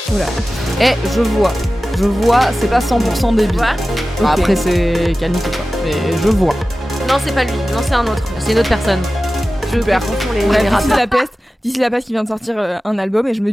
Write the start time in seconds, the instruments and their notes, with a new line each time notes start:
0.08 detuned saw bass A#1, supersaw synth C#4 F4 G#4 A#4 F5, soft synth lead C#5, kick, closed hi-hat, crash, downlifter
0.27 detuned saw bass A#1, supersaw synth C#4 F4 G#4 A#4 F5, cross-stick, closed hi-hat
0.38 kick, cross-stick
0.47 detuned saw bass A#1, supersaw synth C#4 F4 G#4 A#4 D#5, closed hi-hat
0.66 detuned saw bass A#1, supersaw synth C#4 F4 G#4 A#4 G5, closed hi-hat
0.70 closed hi-hat
0.73 detuned saw bass A#1, soft synth lead C5, closed hi-hat
0.77 supersaw synth C#4 F4 G#4 A#4 F5
0.86 detuned saw bass A#1, supersaw synth C#4 F4 G#4 A#4 G5, clap, closed hi-hat
1.05 detuned saw bass A#1, supersaw synth C#4 F4 G#4 A#4 F5, soft synth lead C#5, closed hi-hat
1.25 detuned saw bass A#1, supersaw synth C#4 F4 G#4 A#4 F5, closed hi-hat
1.35 soft synth lead C#5
1.44 detuned saw bass A#1, supersaw synth C#4 F4 G#4 A#4 F5, closed hi-hat
1.49 closed hi-hat
1.55 detuned saw bass A#1, supersaw synth C#4 F4 G#4 A#4 F5, closed hi-hat
1.59 closed hi-hat
1.64 detuned saw bass A#1, supersaw synth C#4 F4 G#4 A#4 F5, soft synth lead A#4, kick, closed hi-hat
1.83 detuned saw bass A#1, supersaw synth C#4 F4 G#4 A#4 F5, cross-stick, closed hi-hat
1.94 kick, cross-stick
2.03 detuned saw bass A#1, supersaw synth C#4 F4 G#4 A#4 D#5, closed hi-hat
2.22 detuned saw bass A#1, supersaw synth C#4 F4 G#4 A#4 G5, closed hi-hat
2.26 closed hi-hat
2.29 detuned saw bass A#1, supersaw synth C#4 F4 G#4 A#4 F5, soft synth lead G#4, closed hi-hat
2.33 clap
2.42 detuned saw bass A#1, supersaw synth C#4 F4 G#4 A#4 G5, clap, closed hi-hat
2.61 detuned saw bass A#1, supersaw synth C#4 F4 G#4 A#4 F5, soft synth lead A#4, cross-stick, closed hi-hat
2.81 detuned saw bass A#1, supersaw synth C#4 F4 G#4 A#4 F5, closed hi-hat
2.91 soft synth lead A#4
3.00 detuned saw bass A#1, supersaw synth C#4 F4 G#4 A#4 F5, closed hi-hat
3.05 closed hi-hat
3.10 detuned saw bass A#1, supersaw synth C#4 F4 G#4 A#4 F5, closed hi-hat
3.15 closed hi-hat
3.19 detuned saw bass F1, soft synth lead C5, kick, closed hi-hat
3.39 detuned saw bass F1, supersaw synth D#4 F4 G#4 C5 F5, cross-stick, closed hi-hat
3.50 kick, cross-stick
3.58 detuned saw bass F1, supersaw synth D#4 F4 G#4 C5 D#5, closed hi-hat
3.78 detuned saw bass F1, supersaw synth D#4 F4 G#4 C5 G5, closed hi-hat
3.82 closed hi-hat
3.85 detuned saw bass F1, supersaw synth D#4 F4 G#4 C5 F5, soft synth lead A#4, closed hi-hat
3.97 detuned saw bass F1, supersaw synth D#4 F4 G#4 C5 G5, clap, closed hi-hat
4.17 detuned saw bass F1, supersaw synth D#4 F4 G#4 C5 F5, soft synth lead C5, closed hi-hat
4.36 detuned saw bass F1, supersaw synth D#4 F4 G#4 C5 F5, closed hi-hat
4.47 soft synth lead C5
4.56 detuned saw bass F1, supersaw synth D#4 F4 G#4 C5 F5, closed hi-hat
4.61 closed hi-hat
4.66 detuned saw bass F1, supersaw synth D#4 F4 G#4 C5 F5, closed hi-hat
4.71 closed hi-hat
4.75 detuned saw bass F1, supersaw synth F4 F5, soft synth lead D#5, kick, closed hi-hat
4.95 detuned saw bass F1, supersaw synth D#4 F4 G#4 C5 F5, cross-stick, closed hi-hat
5.05 kick, cross-stick
5.14 detuned saw bass F1, supersaw synth D#4 F4 G#4 C5 D#5, closed hi-hat
5.34 detuned saw bass F1, supersaw synth D#4 F4 G#4 C5 G5, closed hi-hat
5.38 closed hi-hat
5.41 detuned saw bass F1, supersaw synth D#4 F4 F5, soft synth lead C5, clap, closed hi-hat
5.45 supersaw synth G#4 C5
5.53 detuned saw bass F1, supersaw synth D#4 F4 G#4 C5 G5, clap, closed hi-hat
5.73 detuned saw bass F1, supersaw synth D#4 F4 G#4 C5 F5, soft synth lead C5, cross-stick, closed hi-hat
5.92 detuned saw bass F2, supersaw synth D#4 F4 G#4 C5 F5, closed hi-hat
6.03 soft synth lead G#4
6.12 detuned saw bass F2, supersaw synth D#4 F4 G#4 C5 F5, closed hi-hat
6.17 closed hi-hat
6.22 detuned saw bass F1, supersaw synth D#4 F4 G#4 C5 F5, closed hi-hat
6.27 closed hi-hat
6.31 detuned saw bass C#2, supersaw synth C#4 F4 G#4 C5 F5, synth arpeggio sound F4, soft synth lead C#5, kick, closed hi-hat, ride
6.42 synth arpeggio sound G#5
6.51 detuned saw bass C#2, supersaw synth C#4 F4 G#4 C5 F5, synth arpeggio sound C5, cross-stick, closed hi-hat
6.61 synth arpeggio sound G#4, kick, cross-stick
6.70 detuned saw bass C#2, supersaw synth C#4 F4 G#4 C5 D#5, synth arpeggio sound C5, closed hi-hat
6.81 synth arpeggio sound G#5
6.90 detuned saw bass C#2, supersaw synth C#4 F4 G#4 C5 G#5, synth arpeggio sound G#4, closed hi-hat
6.93 closed hi-hat
6.96 detuned saw bass C#2, supersaw synth C#4 F4 G#4 C5 F5, synth arpeggio sound G#4, soft synth lead C5, closed hi-hat
7.09 detuned saw bass C#2, supersaw synth C#4 F4 G#4 C5 G#5, synth arpeggio sound F4, clap, closed hi-hat, ride
7.20 synth arpeggio sound G#5
7.29 detuned saw bass C#2, supersaw synth C#4 F4 G#4 C5 F5, synth arpeggio sound C5, soft synth lead C#5, closed hi-hat
7.39 synth arpeggio sound C#5
7.48 detuned saw bass C#2, supersaw synth C#4 F4 G#4 C5 F5, synth arpeggio sound C#5, closed hi-hat
7.59 soft synth lead C#5, synth arpeggio sound G#5
7.68 detuned saw bass C#2, supersaw synth C#4 F4 G#4 C5 F5, synth arpeggio sound F5, closed hi-hat
7.73 closed hi-hat
7.78 detuned saw bass C#2, supersaw synth C#4 F4 G#4 C5 F5, synth arpeggio sound G#4, closed hi-hat
7.83 closed hi-hat
7.87 detuned saw bass C#2, supersaw synth C#4 F4 G#4 C5 F5, synth arpeggio sound F4, soft synth lead F5, kick, closed hi-hat, ride
7.98 synth arpeggio sound G#5
8.06 detuned saw bass C#2, supersaw synth C#4 F4 G#4 C5 F5, synth arpeggio sound C5, cross-stick, closed hi-hat
8.17 synth arpeggio sound G#4, kick, cross-stick
8.26 detuned saw bass C#2, supersaw synth C#4 F4 G#4 C5 D#5, synth arpeggio sound C5, closed hi-hat
8.36 synth arpeggio sound G#5
8.45 detuned saw bass C#2, supersaw synth C#4 F4 G#4 C5 G#5, synth arpeggio sound G#4, closed hi-hat
8.49 closed hi-hat
8.52 synth arpeggio sound G#4, soft synth lead D#5, closed hi-hat
8.56 detuned saw bass C#2, supersaw synth C#4 F4 G#4 C5 F5, clap
8.65 detuned saw bass C#2, supersaw synth C#4 F4 G#4 C5 G#5, synth arpeggio sound F4, clap, closed hi-hat, ride
8.75 synth arpeggio sound G#5
8.84 detuned saw bass C#2, supersaw synth C#4 F4 G#4 C5 F5, synth arpeggio sound C5, soft synth lead F5, cross-stick, closed hi-hat
8.95 synth arpeggio sound C#5
9.04 detuned saw bass C#2, supersaw synth C#4 F4 G#4 C5 F5, synth arpeggio sound C#5, closed hi-hat
9.14 soft synth lead F5, synth arpeggio sound G#5
9.24 detuned saw bass C#2, supersaw synth C#4 F4 G#4 C5 F5, synth arpeggio sound F5, closed hi-hat
9.29 closed hi-hat
9.34 detuned saw bass C#2, supersaw synth C#4 F4 G#4 C5 F5, synth arpeggio sound G#4, closed hi-hat
9.39 closed hi-hat
9.43 detuned saw bass G#1, synth arpeggio sound D#4, supersaw synth D#4 G4 G#4 C5 G5, soft synth lead D#5, kick, closed hi-hat, ride
9.53 synth arpeggio sound G5
9.62 detuned saw bass G#1, supersaw synth D#4 G4 G#4 C5 G5, synth arpeggio sound G#4, cross-stick, closed hi-hat
9.73 synth arpeggio sound G4, kick, cross-stick
9.82 detuned saw bass G#1, supersaw synth D#4 G4 G#4 C5 F5, synth arpeggio sound G#4, closed hi-hat
9.92 synth arpeggio sound G5
10.01 detuned saw bass G#1, supersaw synth D#4 G4 G#4 C5 G#5, synth arpeggio sound G4, closed hi-hat
10.05 closed hi-hat
10.08 synth arpeggio sound G4, closed hi-hat
10.12 detuned saw bass G#1, supersaw synth D#4 G4 G#4 C5 G5, soft synth lead C5
10.21 detuned saw bass G#1, synth arpeggio sound D#4, supersaw synth D#4 G4 G#4 C5 G#5, clap, closed hi-hat, ride
10.31 synth arpeggio sound G5
10.40 detuned saw bass G#1, supersaw synth D#4 G4 G#4 C5 G5, synth arpeggio sound G#4, soft synth lead D#5, closed hi-hat
10.51 synth arpeggio sound C5
10.60 detuned saw bass G#1, supersaw synth D#4 G4 G#4 C5 G5, synth arpeggio sound C5, closed hi-hat
10.70 soft synth lead D#5, synth arpeggio sound G5
10.79 detuned saw bass G#1, supersaw synth D#4 G4 G#4 C5 G5, synth arpeggio sound D#5, closed hi-hat
10.85 closed hi-hat
10.90 detuned saw bass G#1, supersaw synth D#4 G4 G#4 C5 G5, synth arpeggio sound G4, closed hi-hat
10.94 closed hi-hat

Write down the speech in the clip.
Oula. Eh, je vois. Je vois, c'est pas 100% débile. Tu vois. Après, c'est calmito, quoi. Mais je vois. Non, c'est pas lui. Non, c'est un autre. C'est une autre personne. Je Super. confonds les, Bref, les rappeurs. la peste, is la peste qui vient de sortir euh, un album et je me